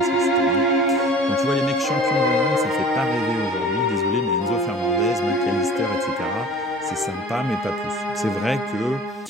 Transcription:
Already playing: viola C#4, cello F4, violin F5 A#5
0.99 cello C#5, violin F5 C#6
1.41 violin F5
1.83 viola D#3, cello C5, violin G5 C6
2.67 cello A#4, violin G5 A#5
3.10 violin G#5
3.52 viola G3, violin A#5
3.95 violin A#5
4.39 viola F3, cello F4, violin F5 G#5
5.29 viola C#4
5.74 cello C5, violin C6
6.19 viola D#3, cello A#4, violin G5 A#5
6.89 cello G4, violin G5
7.12 viola G#3, cello G#4, violin G#5

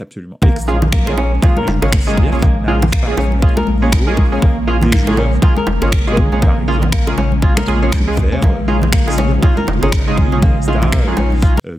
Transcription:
0.42 analog synth bass A#1, ambient pad C#3 G#3 A#3, nylon-string guitar A#3, kick, low bongo, low conga
0.68 synth keys G#3 A#3 C#4 F4 G#4, nylon-string guitar F4
0.82 low bongo, low conga
0.92 nylon-string guitar A#3, finger snap, kick
1.07 synth keys G#3 A#3 C#4 F4 G#4, high bongo
1.18 nylon-string guitar C#4, low bongo
1.42 synth keys G#3 A#3 C#4 F4 G#4, nylon-string guitar F4, kick, low bongo, low conga
1.57 nylon-string guitar A#4, high conga
1.67 analog synth bass F1, low bongo, high conga
1.82 analog synth bass G#1, synth keys G#3 A#3 C#4 F4 G#4, nylon-string guitar C#4, high bongo
1.92 finger snap, kick
2.07 synth keys G#3 A#3 C#4 F4 G#4, nylon-string guitar G#3
2.17 kick, high conga
2.32 analog synth bass A#1, synth keys G#3 A#3 C#4 F4 G#4, nylon-string guitar C#4, high conga
2.42 nylon-string guitar A#3, kick, low bongo, low conga
2.68 synth keys G#3 A#3 C#4 F4 G#4, nylon-string guitar F4
2.82 low bongo, low conga
2.92 nylon-string guitar A#3, finger snap, kick
3.07 synth keys G#3 A#3 C#4 F4 G#4
3.17 analog synth bass A#1, nylon-string guitar C#4, low bongo, high conga
3.32 high conga
3.42 synth keys G#3 A#3 C#4 F4 G#4, nylon-string guitar F4, kick
3.57 nylon-string guitar A#4, high bongo, high conga
3.67 analog synth bass A#1, high conga
3.82 synth keys G#3 A#3 C#4 F4 G#4, nylon-string guitar C#4
3.92 finger snap, kick, high conga
4.07 synth keys G#3 A#3 C#4 F4 G#4, nylon-string guitar G#3
4.17 kick, low bongo, high conga
4.32 synth keys G#3 A#3 C#4 F4 G#4, nylon-string guitar C#4
4.42 analog synth bass A#1, nylon-string guitar A#3, kick, low bongo, low conga
4.67 synth keys G#3 A#3 C#4 F4 G#4, nylon-string guitar F4
4.81 low bongo, low conga
4.92 nylon-string guitar A#3, finger snap, kick
5.07 synth keys G#3 A#3 C#4 F4 G#4, high bongo
5.17 nylon-string guitar C#4, low bongo
5.42 synth keys G#3 A#3 C#4 F4 G#4, nylon-string guitar F4, kick, low bongo, low conga
5.57 nylon-string guitar A#4, high conga
5.67 analog synth bass F1, low bongo, high conga
5.82 analog synth bass G#1, synth keys G#3 A#3 C#4 F4 G#4, nylon-string guitar C#4, high bongo
5.92 finger snap, kick
6.07 synth keys G#3 A#3 C#4 F4 G#4, nylon-string guitar G#3
6.17 kick, high conga
6.32 analog synth bass A#1, synth keys G#3 A#3 C#4 F4 G#4, nylon-string guitar C#4, high conga
6.42 nylon-string guitar A#3, kick, low bongo, low conga
6.68 synth keys G#3 A#3 C#4 F4 G#4, nylon-string guitar F4
6.82 low bongo, low conga
6.92 nylon-string guitar A#3, finger snap, kick
7.07 synth keys G#3 A#3 C#4 F4 G#4, high bongo
7.17 analog synth bass A#1, nylon-string guitar C#4, low bongo, high conga
7.32 high conga
7.42 synth keys G#3 A#3 C#4 F4 G#4, nylon-string guitar F4, kick
7.57 nylon-string guitar A#4, finger snap, high bongo, high conga
7.67 analog synth bass A#1, synth keys G#3 A#3 C#4 F4 G#4, high conga
7.82 synth keys G#3 A#3 C#4 F4 G#4, nylon-string guitar C#4
7.92 analog synth bass C#2, finger snap, kick, high conga
8.07 nylon-string guitar G#3, synth keys G#3 A#3 C#4 F4 G#4
8.17 analog synth bass D#2, kick, low bongo, high conga
8.32 nylon-string guitar C#4
8.42 analog synth bass A#1, nylon-string guitar A#3, ambient pad D#4 F4, kick, low bongo, low conga
8.68 synth keys G#3 C#4 D#4 F4 G#4, nylon-string guitar F4
8.82 low bongo, low conga
8.93 nylon-string guitar A#3, finger snap, kick
9.07 synth keys G#3 C#4 D#4 F4 G#4, high bongo
9.18 nylon-string guitar C#4, low bongo
9.43 synth keys G#3 C#4 D#4 F4 G#4, nylon-string guitar F4, kick, low bongo, low conga
9.57 nylon-string guitar A#4, high conga
9.67 analog synth bass F1, low bongo, high conga
9.82 analog synth bass G#1, synth keys G#3 C#4 D#4 F4 G#4, nylon-string guitar C#4, high bongo
9.92 finger snap, kick
10.07 synth keys G#3 C#4 D#4 F4 G#4, nylon-string guitar G#3
10.18 kick, high conga
10.32 analog synth bass A#1, synth keys G#3 C#4 D#4 F4 G#4, nylon-string guitar C#4, high conga
10.42 nylon-string guitar A#3, kick, low bongo, low conga
10.68 synth keys G#3 C#4 D#4 F4 G#4, nylon-string guitar F4
10.82 low bongo, low conga
10.92 nylon-string guitar A#3, finger snap, kick
11.07 synth keys G#3 C#4 D#4 F4 G#4
11.17 analog synth bass A#1, nylon-string guitar C#4, low bongo, high conga
11.32 high conga
11.42 synth keys G#3 C#4 D#4 F4 G#4, nylon-string guitar F4, kick

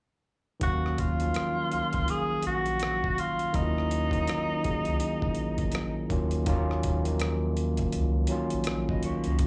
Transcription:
0.60 analog synth bass D#2, tine electric piano D#3 F#3 A#3 C#4 F5, tenor saxophone F#4, kick, closed hi-hat
0.86 cross-stick
0.98 tenor saxophone F4, kick, closed hi-hat
1.18 tine electric piano D#3 F3 A#3 C#4 F4, closed hi-hat
1.26 tine electric piano F#3
1.34 cross-stick, closed hi-hat
1.70 analog synth bass C#2, tine electric piano D#3 F#3 A#3 C#4 F5, closed hi-hat
1.93 analog synth bass C#2, kick, closed hi-hat
2.08 tenor saxophone G#4, closed hi-hat
2.32 analog synth bass A#1
2.42 tenor saxophone F#4, closed hi-hat
2.47 analog synth bass A#1
2.66 closed hi-hat
2.79 cross-stick, closed hi-hat
3.04 kick
3.18 tenor saxophone F4, closed hi-hat
3.39 closed hi-hat
3.53 analog synth bass D#2, tine electric piano D#3 F#3 A#3 C#4 E4, tenor saxophone D#4, kick, closed hi-hat
3.63 tine electric piano F4
3.78 cross-stick
3.91 closed hi-hat
4.11 tine electric piano D#3 F#3 A#3 C#4, kick, closed hi-hat
4.15 tine electric piano F4
4.27 cross-stick, closed hi-hat
4.63 analog synth bass C#2, tine electric piano D#3 F#3 A#3 C#4 G#4, kick, closed hi-hat
4.85 analog synth bass C#2, closed hi-hat
5.00 closed hi-hat
5.22 analog synth bass A#1, kick
5.35 closed hi-hat
5.39 analog synth bass A#1
5.58 kick, closed hi-hat
5.72 cross-stick, closed hi-hat
6.09 analog synth bass D#2, tine electric piano D#3 F#3 A#3 C#4 F4, kick, closed hi-hat
6.31 closed hi-hat
6.46 analog synth bass D#2, tine electric piano D#3 F#3 A#3 C#4 F4, kick, closed hi-hat
6.71 cross-stick
6.83 kick, closed hi-hat
7.04 tine electric piano D#3 F3 A#3 C#4 D#4, closed hi-hat
7.12 tine electric piano F#3
7.19 cross-stick, closed hi-hat
7.57 closed hi-hat
7.77 kick, closed hi-hat
7.92 analog synth bass C#2, closed hi-hat
8.27 tine electric piano D#3 F#3 A#3 C#4, closed hi-hat
8.32 tine electric piano F4
8.50 analog synth bass A#1, closed hi-hat
8.64 cross-stick, closed hi-hat
8.89 clean electric guitar F#4 D#5, kick
9.03 analog synth bass C#2, clean electric guitar F4 C#5, closed hi-hat
9.24 analog synth bass C#2, clean electric guitar C#4 A#4, closed hi-hat
9.39 analog synth bass D#2, kick, closed hi-hat

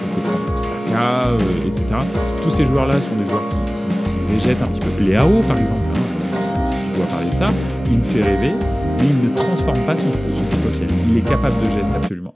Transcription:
Already playing: harpsichord A#2 G#3 C#5, string machine G#3 C#4 F4 A#4
0.11 snare
0.24 harpsichord A#2 G#3, snare, ride
0.28 harpsichord C#5
0.47 kick
0.63 ride
0.87 snare
1.01 open hi-hat
1.24 fingered electric bass A#1, ride
1.39 snare, ride
1.61 ride
1.77 kick, ride
2.01 snare
2.14 harpsichord A#2 G#3, kick, ride
2.18 harpsichord C#5
2.38 ride
2.53 fingered electric bass F1, kick, ride
2.76 fingered electric bass C#2
2.91 snare, ride
3.28 harpsichord A#2 G#3, ride
3.33 harpsichord C#5
3.51 kick
3.67 ride
3.90 snare
4.05 fingered electric bass F1, ride
4.28 snare
4.43 snare, ride
4.65 fingered electric bass F1, ride
4.81 fingered electric bass F1, snare, ride
5.18 fingered electric bass C2, harpsichord C3 A#3, string machine G3 C4 D#4 A#4, kick, ride
5.22 harpsichord D#5
5.42 snare
5.57 fingered electric bass G1, ride
5.80 fingered electric bass D#2
5.95 snare, ride
6.19 snare
6.32 harpsichord C3 A#3, snare, ride
6.36 harpsichord D#5
6.55 kick
6.72 ride
6.95 snare
7.10 open hi-hat
7.32 fingered electric bass C2, ride
7.47 snare, ride
7.70 ride
7.85 kick, ride
8.09 snare
8.22 harpsichord C3 A#3 D#5, kick, ride
8.46 ride
8.61 fingered electric bass G1, kick, ride
8.84 fingered electric bass D#2
8.99 snare, ride
9.35 harpsichord C3 A#3, ride
9.40 harpsichord D#5
9.59 kick
9.75 ride
9.98 snare
10.13 fingered electric bass G1, ride
10.37 snare
10.51 fingered electric bass D#2, snare, ride
10.73 ride
10.89 fingered electric bass F2, snare, ride
11.25 fingered electric bass A#1, harpsichord A#2 G#3, string machine G#3 C#4 F4, synth texture F5, kick, ride
11.29 harpsichord C#5
11.50 snare
11.65 fingered electric bass F1, ride
11.88 fingered electric bass C#2
12.03 snare, ride

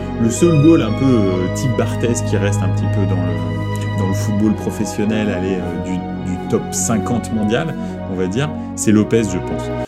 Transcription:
Already playing: double bass section F#1, cello section F#2, viola section B3 F#4, violin section G#4 D#5
0.38 double bass section G#1, cello section G#2, viola section G#3 D#4, violin section B4 D#6
0.86 viola section B3, violin section G#4 D#5 C#6
1.33 viola section G#3 D#4, violin section B4 B5
1.81 viola section B3, violin section G#4 D#5 A#5
2.30 viola section G#3 D#4, violin section B4 G#5
2.80 viola section B3, violin section G#4 D#5 A#5
3.32 viola section G#3 D#4, violin section B4 B5
3.86 viola section B3, violin section G#4 D#5
4.44 double bass section F#1, cello section F#2, viola section F#3 D#4, violin section D#4 B4 G#5
5.03 viola section B3 F#4, violin section F#4 D#5
5.61 viola section F#3 D#4, violin section A#4 F#5
6.19 viola section B3 F#4, violin section G#4
6.76 viola section F#3 C#4, violin section F#4
7.32 viola section A#3, violin section E4
7.87 viola section F#3 C#4, violin section D#4
8.44 viola section A#3, violin section C#4
8.97 double bass section B1, cello section B2, viola section B3 F#4, violin section D#4 F#5
9.49 viola section G#4

